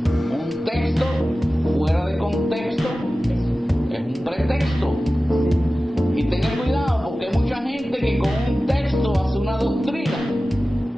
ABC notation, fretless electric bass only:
X:1
M:4/4
L:1/16
Q:1/4=66
K:Eblyd
V:1 name="Fretless electric bass" clef=bass
E,, z2 E,,2 z E,,4 z4 B,,, z | D,, z2 D,,2 z D,,3 z F,, A,,, z D,, z2 | C,, z2 C,,2 z C,,4 z4 G,,, z |]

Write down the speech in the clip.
Un texto fuera de contexto es un pretexto. Y tenga cuidado porque hay mucha gente que con un texto hace una doctrina